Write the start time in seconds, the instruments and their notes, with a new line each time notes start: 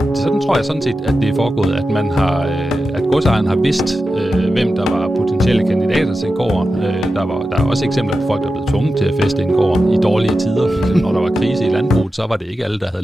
0.00 handpan C#3 C#4, cajon bass, cajon slap
0.27 handpan G#4
0.55 handpan C#4, cajon slap
0.81 handpan F#4, cajon slap
0.96 cajon slap
1.08 handpan C#3 C#4, cajon bass, cajon slap
1.36 handpan G#4, cajon slap
1.50 cajon slap
1.63 handpan C#4, cajon slap
1.78 cajon slap
1.90 handpan G#4, cajon slap
2.16 handpan C#3 C#4, cajon bass, cajon slap
2.32 cajon slap
2.44 handpan G#4, cajon slap
2.58 cajon slap
2.71 handpan C#4, cajon slap
2.85 cajon bass
2.98 handpan F#4, cajon slap
3.12 cajon slap
3.24 handpan F#3 A3, cajon bass
3.52 handpan F#4
3.79 handpan C#4, cajon slap
4.07 handpan A4
4.20 cajon slap
4.31 handpan F#3 A3, cajon bass, cajon slap
4.61 handpan F#4
4.86 handpan C#4, cajon slap
5.14 handpan F#4, cajon slap
5.29 cajon slap
5.40 handpan F#3 A3, cajon bass
5.68 handpan F#4
5.95 handpan C#4, cajon slap
6.22 handpan A4
6.37 cajon slap
6.50 handpan F#3 A3, cajon bass, cajon slap
6.76 handpan F#4
7.03 handpan C#4, cajon slap
7.30 handpan F#4, cajon slap
7.45 cajon slap
7.58 handpan C#3 C#4, cajon bass
7.86 handpan G#4
8.12 handpan C#4, cajon slap
8.41 handpan G#4
8.55 cajon slap
8.67 handpan C#3 C#4, cajon bass, cajon slap
8.95 handpan G#4
9.22 handpan C#4, cajon slap
9.48 handpan F#4, cajon slap
9.61 cajon slap
9.74 handpan F#3 A3, cajon bass, cajon slap
10.02 handpan F#4, cajon slap
10.28 handpan C#4, cajon slap
10.56 handpan A4
10.82 handpan F#3 A3, cajon bass, cajon slap
10.97 cajon slap
11.11 handpan F#4
11.24 cajon slap
11.36 handpan C#4, cajon slap
11.64 handpan F#4, cajon slap
11.90 handpan F#3 C#4, cajon bass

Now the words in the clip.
sådan tror jeg sådan set, at det er foregået, at man har, øh, at godsejeren har vidst, øh, hvem der var potentielle kandidater til en gård. Øh, der, var, der er også eksempler på folk, der er blevet tvunget til at feste en gård i dårlige tider. For eksempel, når der var krise i landbruget, så var det ikke alle, der havde